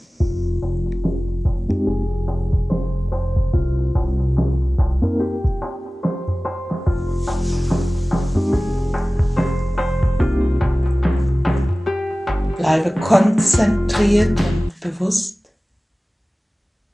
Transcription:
0.20 0.58 F1 medium
0.20 2.72 F4 medium
0.20 kick medium
0.20 closed hi-hat medium
0.20 darbuka tek soft
0.45 darbuka tek soft
0.62 1.42 F1 medium
0.62 closed hi-hat medium
0.62 darbuka tek medium
0.86 darbuka tek soft
1.03 snare loud
1.03 closed hi-hat medium
1.03 darbuka tek soft
1.28 darbuka tek soft
1.45 1.67 F1 medium
1.45 kick medium
1.45 closed hi-hat medium
1.45 darbuka tek medium
1.69 2.01 G#3 medium
1.69 2.01 C4 medium
1.69 2.01 D#4 medium
1.69 2.02 G4 medium
1.69 darbuka tek soft
1.69 darbuka dum medium
1.87 3.50 F1 medium
1.87 4.14 G#4 medium
1.87 closed hi-hat medium
1.87 darbuka tek soft
2.10 darbuka tek soft
2.28 open hi-hat medium
2.28 darbuka tek medium
2.53 kick medium
2.53 darbuka tek soft
2.70 3.11 C5 medium
2.70 snare loud
2.70 closed hi-hat medium
2.70 darbuka tek soft
2.95 darbuka tek soft
3.12 5.10 C5 medium
3.12 darbuka tek medium
3.36 kick medium
3.36 darbuka tek soft
3.53 3.91 C2 medium
3.53 6.06 F4 medium
3.53 kick medium
3.53 closed hi-hat medium
3.53 darbuka tek soft
3.79 darbuka tek soft
3.95 4.75 C2 medium
3.95 kick medium
3.95 darbuka tek medium
4.20 darbuka tek soft
4.37 snare loud
4.37 closed hi-hat medium
4.37 darbuka tek soft
4.62 darbuka tek soft
4.78 5.00 C2 loud
4.78 kick medium
4.78 closed hi-hat medium
4.78 darbuka tek medium
5.02 5.34 A#3 medium
5.02 5.34 C4 medium
5.02 5.35 D#4 medium
5.02 5.35 A#4 medium
5.02 darbuka tek soft
5.02 darbuka dum medium
5.20 7.55 G4 medium
5.20 closed hi-hat medium
5.20 darbuka tek soft
5.44 kick medium
5.44 darbuka tek soft
5.62 closed hi-hat medium
5.62 darbuka tek medium
5.86 darbuka tek soft
6.03 6.44 C5 medium
6.03 snare loud
6.03 closed hi-hat medium
6.03 darbuka tek soft
6.27 darbuka tek soft
6.27 darbuka dum medium
6.45 8.43 C5 medium
6.45 closed hi-hat medium
6.45 darbuka tek medium
6.70 snare soft
6.70 darbuka tek soft
6.86 7.25 F1 medium
6.86 9.39 F4 medium
6.86 kick medium
6.86 closed hi-hat medium
6.86 darbuka tek medium
7.10 darbuka tek soft
7.28 8.09 F1 medium
7.28 closed hi-hat medium
7.28 darbuka tek medium
7.52 darbuka tek soft
7.70 snare loud
7.70 closed hi-hat medium
7.70 darbuka tek soft
7.94 darbuka tek soft
8.11 8.33 F1 loud
8.11 snare loud
8.11 closed hi-hat medium
8.11 darbuka tek medium
8.35 8.67 G#3 medium
8.35 8.68 C4 medium
8.35 8.68 D#4 medium
8.35 8.68 G4 medium
8.35 darbuka tek soft
8.35 darbuka dum medium
8.53 10.17 F1 medium
8.53 10.80 G#4 medium
8.53 kick medium
8.53 closed hi-hat medium
8.53 darbuka tek soft
8.78 darbuka tek soft
8.94 open hi-hat medium
8.94 darbuka tek medium
9.19 kick medium
9.19 darbuka tek soft
9.36 9.78 C5 medium
9.36 snare loud
9.36 closed hi-hat medium
9.36 darbuka tek soft
9.60 darbuka tek soft
9.78 11.76 C5 medium
9.78 closed hi-hat medium
9.78 darbuka tek medium
10.03 kick medium
10.03 darbuka tek soft
10.19 10.58 C2 loud
10.19 10.54 A#3 medium
10.19 10.55 C4 medium
10.19 10.55 D#4 medium
10.19 12.72 F4 medium
10.19 10.55 G4 medium
10.19 kick loud
10.19 closed hi-hat medium
10.19 darbuka tek medium
10.44 darbuka tek soft
10.61 11.42 C2 medium
10.61 kick medium
10.61 closed hi-hat medium
10.61 darbuka tek medium
10.86 darbuka tek soft
11.03 snare loud
11.03 closed hi-hat medium
11.03 darbuka tek soft
11.28 darbuka tek soft
11.45 11.67 C2 medium
11.45 snare loud
11.45 closed hi-hat medium
11.45 darbuka tek medium
11.69 darbuka tek soft
11.69 darbuka dum medium
11.86 14.22 G4 medium
11.86 darbuka tek soft
12.11 darbuka tek soft
12.27 12.50 G1 loud
12.27 closed hi-hat medium
12.27 darbuka tek medium
12.53 darbuka tek soft
12.96 snare soft
13.14 snare medium
13.38 snare medium
13.53 13.91 F1 loud
13.53 14.69 F4 medium
13.53 kick medium
13.53 closed hi-hat medium
13.53 darbuka tek medium
13.77 darbuka tek soft
13.95 14.69 F1 medium
13.95 closed hi-hat medium
13.95 darbuka tek medium
14.19 darbuka tek soft
14.19 darbuka dum medium
14.36 snare loud
14.36 closed hi-hat medium
14.36 darbuka tek soft
14.61 darbuka tek soft

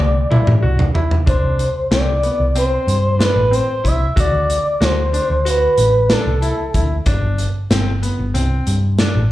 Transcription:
0.00 0.24 C2 medium
0.00 0.95 D5 medium
0.31 0.50 E4 medium
0.31 mid tom medium
0.47 0.59 A2 medium
0.47 mid tom medium
0.62 0.87 C2 medium
0.62 0.82 F#4 medium
0.79 floor tom medium
0.94 1.14 E4 medium
0.94 floor tom medium
1.11 floor tom medium
1.26 1.39 C2 medium
1.26 1.64 D4 medium
1.26 1.88 C5 medium
1.26 kick medium
1.26 closed hi-hat medium
1.43 1.68 C2 medium
1.59 closed hi-hat medium
1.91 2.28 C2 medium
1.91 2.10 C4 medium
1.91 2.52 D5 loud
1.91 snare medium
1.91 closed hi-hat medium
2.23 2.42 B3 medium
2.23 closed hi-hat soft
2.40 2.76 C2 medium
2.55 2.93 C4 medium
2.55 3.23 C5 loud
2.55 closed hi-hat medium
2.87 3.24 G2 medium
2.87 closed hi-hat medium
3.19 3.38 D4 medium
3.19 3.55 B4 medium
3.19 snare medium
3.19 closed hi-hat medium
3.36 3.60 A1 medium
3.51 3.70 C4 medium
3.51 3.89 C5 medium
3.51 closed hi-hat soft
3.84 4.09 C2 medium
3.84 4.03 E4 medium
3.84 4.18 E5 loud
3.84 kick medium
3.84 closed hi-hat medium
4.16 4.29 D2 medium
4.16 4.54 F#4 medium
4.16 kick medium
4.16 closed hi-hat medium
4.20 4.85 D5 loud
4.32 4.57 D2 medium
4.50 closed hi-hat medium
4.81 5.17 D2 medium
4.81 5.00 F#4 medium
4.81 5.50 C5 loud
4.81 snare medium
4.81 closed hi-hat medium
5.13 5.32 D4 medium
5.13 closed hi-hat medium
5.30 5.66 D2 medium
5.45 5.83 F#4 medium
5.45 6.14 B4 loud
5.45 closed hi-hat medium
5.78 6.14 A1 medium
5.78 closed hi-hat medium
6.10 6.29 D4 medium
6.10 6.84 A4 medium
6.10 snare loud
6.10 closed hi-hat medium
6.26 6.50 C2 medium
6.42 6.61 E4 medium
6.42 closed hi-hat medium
6.74 6.99 D2 medium
6.74 6.93 E4 medium
6.74 kick medium
6.74 closed hi-hat medium
7.06 7.18 G1 medium
7.06 7.44 D4 medium
7.06 kick medium
7.06 closed hi-hat medium
7.22 7.47 G1 medium
7.38 closed hi-hat medium
7.70 8.07 G1 medium
7.70 7.90 C4 medium
7.70 snare medium
7.70 closed hi-hat medium
8.02 8.22 B3 medium
8.02 closed hi-hat soft
8.19 8.31 G1 medium
8.34 8.59 C2 medium
8.34 8.72 C4 medium
8.34 closed hi-hat medium
8.67 9.04 G2 medium
8.67 closed hi-hat medium
8.99 9.18 D4 medium
8.99 snare loud
8.99 closed hi-hat medium
9.15 9.32 A1 medium

